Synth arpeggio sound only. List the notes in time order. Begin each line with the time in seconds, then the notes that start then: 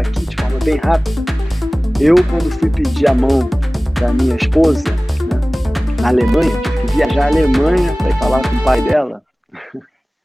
0.05 A3
0.16 G3
0.39 A3
0.50 C4
0.61 E4
0.72 G4
0.83 G3
1.06 A3
1.17 C4
1.28 E4
1.39 G4
1.62 E4
1.73 C4
1.84 A3
1.95 G3
2.18 A3
2.29 C4
2.40 E4
2.51 G4
2.62 A3
2.85 C4
2.96 D4
3.07 F4
3.18 A4
3.41 F4
3.52 D4
3.63 C4
3.74 A3
3.97 C4
4.08 D4
4.19 F4
4.30 A4
4.42 A3
4.64 C4
4.75 D4
4.86 F4
4.98 A4
5.20 F4
5.31 D4
5.42 C4
5.54 C5
5.65 A3
5.76 A3
5.87 D4
5.98 A3
6.09 D4
6.21 G3
6.43 A3
6.54 B3
6.65 D4
6.77 G4
6.99 D4
7.10 B3
7.21 A3
7.33 G3
7.55 A3
7.66 B3
7.77 D4
7.88 G4
8.00 G3
8.22 A3
8.33 B3
8.45 D4
8.56 G4
8.78 D4
8.89 B3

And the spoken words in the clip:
aqui de forma bem rápida. Eu, quando fui pedir a mão da minha esposa, né, na Alemanha, tive que viajar à Alemanha para ir falar com o pai dela.